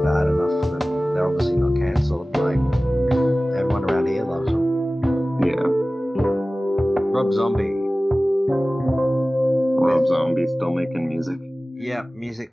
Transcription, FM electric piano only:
X:1
M:4/4
L:1/8
Q:"Swing 16ths" 1/4=78
K:C
V:1 name="FM electric piano"
[D,CFd]6 [D,CFB]2 | [C,CEB]4- [C,CEB] [C,CEB]3 | [G,DFB]6 [_D,_DFc] [C,CEc]- | [C,CEc]8 |]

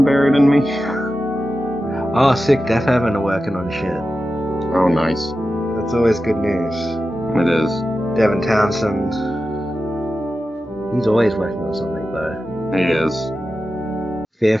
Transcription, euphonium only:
X:1
M:4/4
L:1/8
Q:1/4=68
K:Bphr
V:1 name="Euphonium"
A,4 G,2 F, E, | F,3 z A, B, C B, | A,4 C D E D | G,3 z A, G, F, F, |]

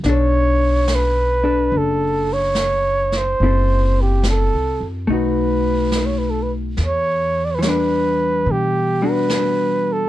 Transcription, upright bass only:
X:1
M:4/4
L:1/8
Q:"Swing" 1/4=71
K:Bm
V:1 name="Upright bass" clef=bass
B,,,4 F,,,4 | F,,,2- (3F,,, =C,, F,, B,,,4 | E,,4 B,,4 |]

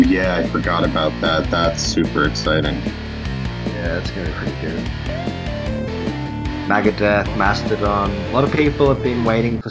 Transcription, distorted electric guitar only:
X:1
M:4/4
L:1/8
Q:1/4=150
K:Dm
V:1 name="Distorted electric guitar" clef=bass
[C,G,C] [B,,F,B,]2 [A,,E,A,] [B,,F,B,]2 [F,,C,F,] [E,,=B,,E,] | [D,,A,,D,] [D,,A,,] [B,,F,B,] [A,,E,A,] [D,,A,,] [B,,F,B,] [D,,A,,D,]2 | [C,G,C] [B,,F,B,]2 [F,,C,F,] [B,,F,B,] [F,,C,F,] [C,G,C] [B,,F,B,] | [D,,A,,D,] [F,,C,F,]2 [D,,A,,D,] [D,,A,,] [E,,=B,,E,] [C,G,C] [D,,A,,] |
[E,,=B,,E,] z [A,,E,A,] [D,,A,,] [G,,D,G,] [D,,A,,D,] [A,,E,A,] [D,,A,,D,] | [D,,A,,D,] [F,,C,F,]2 [D,,A,,D,] [D,,A,,] [E,,=B,,E,] [C,G,C] [D,,A,,] |]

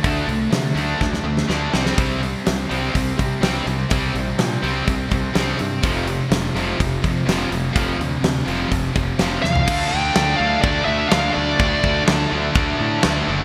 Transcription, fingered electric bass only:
X:1
M:4/4
L:1/8
Q:1/4=125
K:Dm
V:1 name="Fingered electric bass" clef=bass
D,, C,, C, D,, D,, D,, D,, C,, | C,,2 C,, C,, C,, C, C,, C,, | C,, B,,, B,, C,, C,, C,, C,, G,, | F,,,2 F,,, F,,, F,,, F,, F,,, F,,, |
F,,, D,, D,, F,,, F,,, F,,, F,,, E,, | D,, D,, D,, D,, D,, D,, D,, D,, | D,, D,, D,, D,, D,, A,, D,, ^F,,, |]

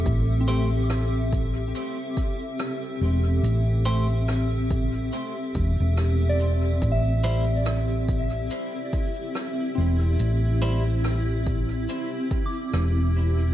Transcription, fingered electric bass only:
X:1
M:4/4
L:1/16
Q:"Swing 16ths" 1/4=71
K:Am
V:1 name="Fingered electric bass" clef=bass
A,,,8 z6 E,,,2 | A,,,8 z2 E,,, E,,,4- E,,, | A,,,8 z6 E,,,2 | A,,,8 z4 E,,,4 |]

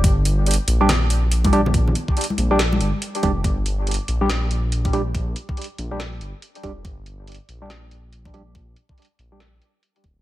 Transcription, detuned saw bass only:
X:1
M:4/4
L:1/8
Q:"Swing 16ths" 1/4=141
K:Gm
V:1 name="Detuned saw bass" clef=bass
G,,,2 z B,,,4- B,,,- | B,,, z2 B,,,2 G,,, z F,,, | G,,,2 z B,,,4- B,,,- | B,,, z2 B,,,2 G,,, z F,,, |
G,,,2 z B,,,4- B,,,- | B,,, z2 B,,,2 z2 D,,, |]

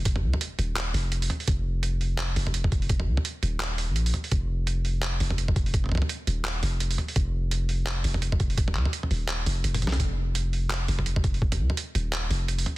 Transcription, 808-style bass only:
X:1
M:4/4
L:1/16
Q:"Swing 16ths" 1/4=169
K:Cm
V:1 name="808-style bass" clef=bass
F,,,2 D,, z3 E,,,4 F,,,4 z2 | F,,,8- F,,,2 F,,,6- | F,,,2 D,, z3 E,,,4- E,,, B,,,3 z2 | F,,,8- F,,,2 F,,,6- |
F,,,2 D,, z3 E,,,4 F,,,4 z2 | F,,,8- F,,,2 F,,,6- | F,,,2 D,, z3 E,,,4 F,,,2 F,,,2 C,,2 | F,,,8- F,,,2 F,,,6- |
F,,,2 D,, z3 E,,,4 F,,,4 z2 |]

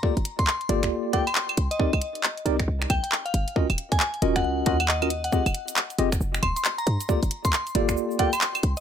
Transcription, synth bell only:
X:1
M:4/4
L:1/16
Q:"Swing 16ths" 1/4=136
K:Gphr
V:1 name="Synth bell"
z3 c' c' z4 z g c' z3 e- | e4- e z4 z g g z f z2 | z3 a a z2 _g g z g g e e z g | _g z8 z c' c' z b z2 |
z3 c' c' z4 z g c' z3 e |]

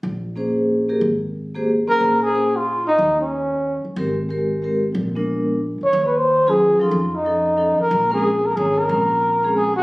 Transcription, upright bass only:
X:1
M:3/4
L:1/8
Q:"Swing" 1/4=183
K:Bbdor
V:1 name="Upright bass" clef=bass
B,,,6 | A,,,4- A,,, z | [K:Bbm] B,,,6 | E,,4- E,, z |
A,,,6 | B,,,4- B,,, z | E,,4- E,, z | F,,4- F,, z |
B,,,4 A,,,2 | B,,,6 |]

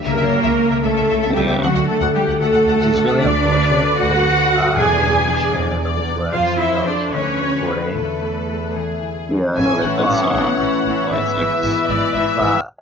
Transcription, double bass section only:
X:1
M:6/8
L:1/16
Q:3/8=76
K:D
V:1 name="Double bass section" clef=bass
C,, C,, z C,, z C,, C,, C,, C,, C,, C,, C,, | D,, D,, z D,, z D,, D,, D,, D,, D,, D,, D,, | [K:A] D,,4- D,, z D,,4- D,, z | E,,4- E,, z E,,4- E,, z |
=F,,6 D,,6 | E,,8- E,,2 z2 | A,,,2 A,,,2 A,,,2 A,,,2 A,,,2 A,,,2 | G,,,2 G,,,2 G,,,2 G,,,2 G,,,2 G,,,2 |]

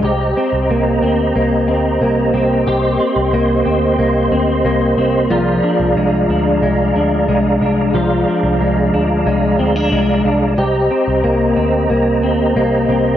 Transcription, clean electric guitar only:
X:1
M:4/4
L:1/16
Q:1/4=91
K:Cm
V:1 name="Clean electric guitar"
G2 C2 B,2 C2 B,2 C2 B,2 C2 | G2 C2 B,2 C2 B,2 C2 B,2 C2 | [F,F]2 D2 A,2 D2 A,2 D2 A,2 D2 | [F,F]2 D2 A,2 D2 A,2 C D A,2 D2 |
G2 C2 B,2 C2 B,2 C2 B,2 C2 |]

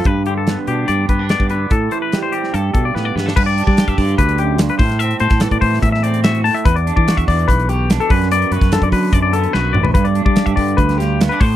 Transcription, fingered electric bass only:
X:1
M:4/4
L:1/16
Q:1/4=145
K:G
V:1 name="Fingered electric bass" clef=bass
G,,6 B,,2 G,,2 z3 G,,3 | A,,2 z6 G,,2 B,,2 A,,2 G,,2 | G,,3 G,2 G,, G,,2 D,,6 A,,2- | A,,2 A,, A,,2 A,, A,,2 A,,8 |
E,,3 E,2 E,, E,,2 B,,,6 F,,2- | F,,2 F,, F,,2 F,, F,2 F,,4 B,,,2 A,,,2 | G,,3 G,2 G,, G,,2 D,,6 A,,2 |]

